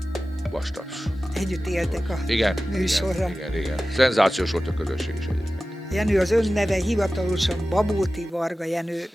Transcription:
Already playing: analog synth bass C#2, ambient pad C#3 C#4 D#4
0.02 closed hi-hat
0.15 cross-stick, snare, closed hi-hat
0.39 closed hi-hat
0.45 kick, cross-stick
0.62 closed hi-hat
0.76 closed hi-hat
0.93 cross-stick
0.95 cross-stick
0.99 cross-stick
1.02 ambient pad F4, cross-stick
1.04 analog synth bass C#2, kick, cross-stick
1.20 ambient pad A#4, cross-stick, closed hi-hat
1.25 cross-stick, closed hi-hat
1.30 cross-stick
1.32 cross-stick, closed hi-hat
1.34 cross-stick, snare, closed hi-hat
1.42 closed hi-hat
1.46 closed hi-hat
1.53 closed hi-hat
1.67 cross-stick
1.84 kick, snare, closed hi-hat
1.97 analog synth bass C#2, cross-stick, closed hi-hat
2.27 closed hi-hat
2.44 cross-stick, closed hi-hat
2.58 snare, closed hi-hat
2.75 cross-stick, closed hi-hat
3.05 closed hi-hat
3.07 closed hi-hat
3.12 closed hi-hat
3.14 closed hi-hat
3.16 kick, cross-stick, closed hi-hat
3.18 closed hi-hat
3.35 closed hi-hat
3.48 analog synth bass A#1
3.65 analog synth bass C#2, snare, closed hi-hat
3.79 snare, closed hi-hat
3.96 analog synth bass F2, cross-stick, closed hi-hat
4.26 cross-stick, snare, closed hi-hat
4.39 analog synth bass D#2, ambient pad D#3, closed hi-hat
4.56 cross-stick, closed hi-hat
4.70 kick
4.87 cross-stick, closed hi-hat
5.00 snare, closed hi-hat
5.17 closed hi-hat
5.30 kick, cross-stick
5.47 closed hi-hat
5.52 ambient pad C#5
5.61 ambient pad G4, cross-stick, closed hi-hat
5.91 analog synth bass D#2
6.08 kick, cross-stick, closed hi-hat
6.21 snare, closed hi-hat
6.38 cross-stick, closed hi-hat
6.68 kick, snare, closed hi-hat
6.82 analog synth bass D#2, cross-stick, closed hi-hat
6.99 closed hi-hat
7.01 closed hi-hat
7.05 closed hi-hat
7.08 closed hi-hat
7.10 cross-stick, closed hi-hat
7.29 closed hi-hat
7.32 closed hi-hat
7.36 closed hi-hat
7.39 kick, closed hi-hat
7.43 closed hi-hat
7.47 closed hi-hat
7.51 snare, closed hi-hat
7.55 closed hi-hat
7.59 cross-stick, closed hi-hat
7.90 cross-stick, closed hi-hat
8.03 kick, closed hi-hat

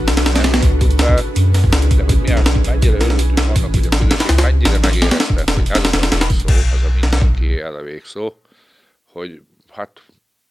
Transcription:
Already playing: ambient pad D4 F#4 A4 B4
0.08 sub bass B1, snare, open hi-hat
0.17 snare, open hi-hat
0.26 snare, open hi-hat
0.35 snare, open hi-hat
0.44 snare, open hi-hat
0.54 snare, open hi-hat
0.62 sub bass C#2, ambient pad C#4 E4 G#4, kick, open hi-hat
0.81 kick, open hi-hat
0.91 closed hi-hat
0.99 snare, open hi-hat
1.09 kick
1.18 open hi-hat
1.36 sub bass F#2, open hi-hat
1.54 snare, open hi-hat
1.64 kick
1.72 sub bass C#2, snare, open hi-hat
1.82 closed hi-hat
1.91 kick, open hi-hat
2.09 kick, open hi-hat
2.27 kick, open hi-hat
2.37 sub bass B1, snare
2.46 snare, open hi-hat
2.55 kick
2.64 open hi-hat
2.82 kick, open hi-hat
3.01 snare, open hi-hat
3.10 snare
3.19 open hi-hat
3.37 snare, open hi-hat
3.56 sub bass A1, kick, open hi-hat
3.74 kick, open hi-hat
3.83 closed hi-hat
3.92 snare, open hi-hat
4.02 kick
4.11 snare, open hi-hat
4.20 snare, open hi-hat
4.29 sub bass C#2, snare, open hi-hat
4.38 snare, open hi-hat
4.65 sub bass A1, snare, open hi-hat
4.75 closed hi-hat
4.84 snare, open hi-hat
4.93 open hi-hat
5.02 snare, open hi-hat
5.11 snare, open hi-hat
5.20 snare, open hi-hat
5.30 sub bass E1, kick
5.38 open hi-hat
5.48 snare, open hi-hat
5.57 kick
5.66 open hi-hat
5.75 snare, open hi-hat
5.85 snare, open hi-hat
5.93 sub bass E1, snare, open hi-hat
6.03 snare, open hi-hat
6.12 sub bass E1, snare, open hi-hat
6.21 snare, open hi-hat
6.30 kick, open hi-hat
6.40 closed hi-hat
6.48 sub bass B1, kick, crash
7.03 snare
7.13 snare
7.21 kick

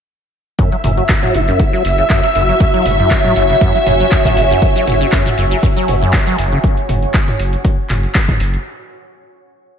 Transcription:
0.59 acid bass F#2, ambient pad F#4, string machine E5, kick, closed hi-hat
0.72 acid bass F#3, closed hi-hat
0.84 sub bass F#1, acid bass F#2, mid tom, open hi-hat
0.97 acid bass F#3, closed hi-hat
1.09 acid bass F#2, kick, clap, closed hi-hat
1.23 acid bass F#3, closed hi-hat, mid tom
1.32 sub bass F#1, acid bass F#2, ambient pad C#5, open hi-hat
1.48 acid bass F#2, closed hi-hat
1.60 acid bass A2, kick, closed hi-hat
1.73 acid bass F#3
1.85 sub bass F#1, acid bass F#1, open hi-hat
1.98 acid bass C#3, ambient pad G#5, closed hi-hat
2.10 acid bass F#2, kick, clap, closed hi-hat
2.23 acid bass F#3, closed hi-hat
2.35 sub bass F#1, acid bass F#2, open hi-hat
2.49 acid bass F#3
2.60 acid bass F#2, kick, closed hi-hat
2.74 acid bass F#3, closed hi-hat
2.86 sub bass F#1, acid bass F#2, mid tom, open hi-hat
2.99 acid bass F#2, closed hi-hat
3.11 acid bass A2, kick, clap, closed hi-hat
3.24 acid bass F#3, closed hi-hat, mid tom
3.36 sub bass F#1, acid bass F#1, open hi-hat
3.50 acid bass C#3, closed hi-hat
3.61 acid bass F#2, kick, closed hi-hat
3.75 acid bass F#3
3.86 sub bass F#1, acid bass F#2, mid tom, open hi-hat
4.00 acid bass F#3, closed hi-hat
4.12 acid bass F#2, kick, clap, closed hi-hat
4.25 acid bass F#3, kick, closed hi-hat, mid tom
4.37 sub bass F#1, acid bass F#2, open hi-hat
4.50 acid bass F#2
4.62 acid bass A2, kick, closed hi-hat
4.76 acid bass F#3, closed hi-hat
4.87 sub bass F#1, acid bass F#1, mid tom, open hi-hat
5.01 acid bass C#3, closed hi-hat
5.12 acid bass F#2, kick, clap, closed hi-hat
5.26 acid bass F#3, closed hi-hat, mid tom
5.38 sub bass F#1, acid bass F#2, open hi-hat
5.51 acid bass F#3, closed hi-hat
5.63 acid bass F#2, kick, closed hi-hat
5.76 acid bass F#3
5.88 sub bass F#1, acid bass F#2, open hi-hat
6.02 acid bass F#2, closed hi-hat
6.13 acid bass A2, kick, clap, closed hi-hat
6.27 acid bass F#3, closed hi-hat
6.39 sub bass F#1, acid bass F#1, open hi-hat
6.52 acid bass C#3
6.64 kick, closed hi-hat
6.77 closed hi-hat
6.89 sub bass F#1, mid tom, open hi-hat
7.03 closed hi-hat
7.14 kick, clap, closed hi-hat
7.28 closed hi-hat, mid tom
7.39 sub bass F#1, open hi-hat
7.53 closed hi-hat
7.65 kick, closed hi-hat
7.90 sub bass F#1, clap, mid tom, open hi-hat
8.03 closed hi-hat
8.15 kick, clap, closed hi-hat
8.28 kick, closed hi-hat, mid tom
8.40 sub bass F#1, open hi-hat
8.54 closed hi-hat

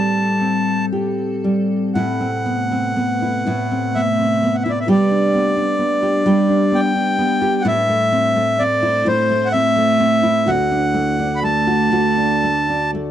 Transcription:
Already playing: nylon-string guitar A2 G3 C4 G4, ambient pad G3 C4 A4, accordion A5
0.41 nylon-string guitar C4
0.93 nylon-string guitar G4
1.44 nylon-string guitar G3
1.93 nylon-string guitar A2 E4, ambient pad C3 A3 B4, accordion F#5
2.21 nylon-string guitar C4
2.46 nylon-string guitar B3
2.71 nylon-string guitar C4
2.96 nylon-string guitar B3
3.22 nylon-string guitar E4
3.47 nylon-string guitar A2 E4
3.71 nylon-string guitar C4
3.95 nylon-string guitar B3, accordion E5
4.19 nylon-string guitar C4
4.43 nylon-string guitar B3
4.55 accordion F#5
4.63 nylon-string guitar E4, accordion E5
4.70 accordion D5
4.80 accordion E5
4.88 nylon-string guitar G3 G4, ambient pad G3 D4, accordion D5
5.11 nylon-string guitar D4
5.35 nylon-string guitar B3
5.57 nylon-string guitar D4
5.79 nylon-string guitar B3
6.03 nylon-string guitar G4
6.26 nylon-string guitar G3 G4
6.49 nylon-string guitar D4
6.72 nylon-string guitar B3, accordion G5
6.95 nylon-string guitar D4
7.19 nylon-string guitar B3
7.42 nylon-string guitar G4
7.61 nylon-string guitar A2, ambient pad C5, accordion F#5
7.65 ambient pad A3 E4, nylon-string guitar E4, accordion E5
7.89 nylon-string guitar A3
8.13 nylon-string guitar C4
8.36 nylon-string guitar A3
8.59 nylon-string guitar C4, accordion D5
8.83 nylon-string guitar E4
9.06 nylon-string guitar A2 E4, accordion C5
9.30 nylon-string guitar A3
9.45 accordion F#5
9.52 nylon-string guitar C4, accordion E5
9.76 nylon-string guitar A3
10.00 nylon-string guitar C4
10.23 nylon-string guitar E4
10.47 nylon-string guitar D2 F#4, ambient pad F#4 D5, accordion F#5
10.71 nylon-string guitar D4
10.94 nylon-string guitar A3
11.19 nylon-string guitar D4
11.36 accordion B5
11.43 nylon-string guitar A3, accordion A5
11.67 nylon-string guitar F#4
11.92 nylon-string guitar D2 F#4
12.17 nylon-string guitar D4
12.44 nylon-string guitar A3
12.70 nylon-string guitar D4
12.95 nylon-string guitar A3

